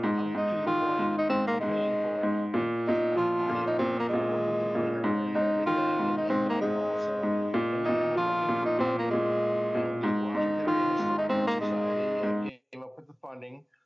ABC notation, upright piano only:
X:1
M:4/4
L:1/8
Q:"Swing 16ths" 1/4=96
K:Ab
V:1 name="Upright piano" clef=bass
A,, A,, E, A,, A,, A,,2 A,, | B,, B,, F, B,, B,, B,,2 B,, | A,, A,, E, A,, A,, A,,2 A,, | B,, B,, F, B,, B,, B,,2 B,, |
A,, A,, E, A,, A,, A,,2 A,, |]